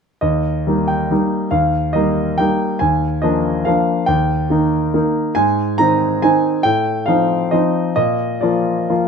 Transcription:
0.21 0.65 D#2 soft
0.21 0.88 D#5 soft
0.67 1.07 G3 soft
0.67 1.07 A#3 soft
0.67 1.08 D#4 soft
0.88 1.52 G5 soft
1.11 1.49 G3 soft
1.11 1.49 A#3 soft
1.11 1.49 D#4 soft
1.51 1.93 D#2 soft
1.51 1.94 F5 soft
1.93 2.35 G3 soft
1.93 2.35 A#3 soft
1.93 2.35 D#4 soft
1.93 2.38 D#5 soft
2.38 2.77 G3 soft
2.38 2.77 A#3 soft
2.38 2.78 D#4 soft
2.38 2.81 G5 medium
2.79 3.22 D#2 soft
2.79 3.22 G#5 medium
3.22 3.62 F3 soft
3.22 3.63 A#3 soft
3.22 3.63 D4 soft
3.22 3.66 D#5 soft
3.65 4.04 F3 soft
3.65 4.04 A#3 soft
3.65 4.04 D4 soft
3.65 4.07 F5 soft
4.06 4.49 D#2 soft
4.06 5.15 G5 medium
4.50 4.90 D#3 soft
4.50 4.90 A#3 soft
4.50 4.91 D#4 soft
4.94 5.32 D#3 soft
4.94 5.33 A#3 soft
4.94 5.33 D#4 soft
5.35 5.77 G#2 soft
5.35 5.78 G#5 medium
5.78 6.18 D#3 soft
5.78 6.19 C4 soft
5.78 6.19 D#4 soft
5.78 6.22 A#5 medium
6.22 6.61 D#3 soft
6.22 6.61 C4 soft
6.22 6.61 D#4 soft
6.22 6.64 G#5 medium
6.63 7.06 A2 soft
6.63 7.06 G5 medium
7.06 7.48 F3 soft
7.06 7.48 C4 soft
7.06 7.48 D#4 soft
7.06 7.51 F5 medium
7.51 7.93 F3 soft
7.51 7.94 C4 soft
7.51 7.94 D#4 soft
7.51 7.94 D#5 soft
7.96 8.41 A#2 soft
7.96 8.42 D#5 medium
8.41 8.86 F3 soft
8.41 8.86 A#3 soft
8.41 8.86 F4 soft
8.41 9.07 D5 soft
8.90 9.07 F3 soft
8.90 9.07 A#3 soft
8.90 9.07 F4 soft

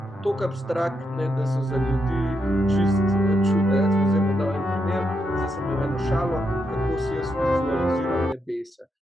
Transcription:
0.09 0.24 G2 medium
0.27 0.49 C3 medium
0.62 0.77 A2 medium
0.80 0.95 B2 medium
0.97 1.58 C3 medium
1.68 2.29 B1 medium
1.68 2.30 B2 medium
1.68 1.90 G4 medium
2.04 2.19 F#4 medium
2.22 2.37 E4 medium
2.39 4.22 G2 medium
2.39 4.22 G3 medium
2.39 2.61 D4 medium
2.74 2.90 G4 medium
2.93 3.08 F#4 medium
3.11 3.33 G4 medium
3.46 3.61 A4 medium
3.63 3.78 B4 medium
3.82 4.03 A4 medium
4.16 4.32 G4 medium
4.35 4.50 E4 medium
4.53 5.13 F#2 medium
4.53 5.13 F#3 medium
4.53 4.74 F#4 medium
4.88 5.03 A4 medium
5.06 5.21 G4 medium
5.23 5.45 D2 medium
5.23 5.44 D3 medium
5.23 5.45 F#4 medium
5.59 5.80 C2 medium
5.59 5.80 C3 medium
5.59 5.73 E4 medium
5.76 5.91 D4 medium
5.93 6.15 B1 medium
5.93 6.15 B2 medium
5.93 6.15 G4 medium
6.29 6.50 A1 medium
6.29 6.50 A2 medium
6.29 6.43 E4 medium
6.46 6.61 F#4 medium
6.65 6.86 B1 medium
6.65 6.86 B2 medium
6.65 7.25 G4 medium
6.98 7.13 C2 medium
6.98 7.13 C3 medium
7.16 7.31 D2 medium
7.16 7.31 D3 medium
7.34 7.56 E2 medium
7.34 7.55 E3 medium
7.34 7.94 C4 medium
7.34 7.55 C5 medium
7.67 7.89 F2 medium
7.67 7.89 F3 medium
7.67 7.83 B4 medium
7.85 8.00 A4 medium
8.02 8.25 E2 medium
8.02 8.24 E3 medium
8.02 8.24 G4 medium
8.02 8.32 A4 medium

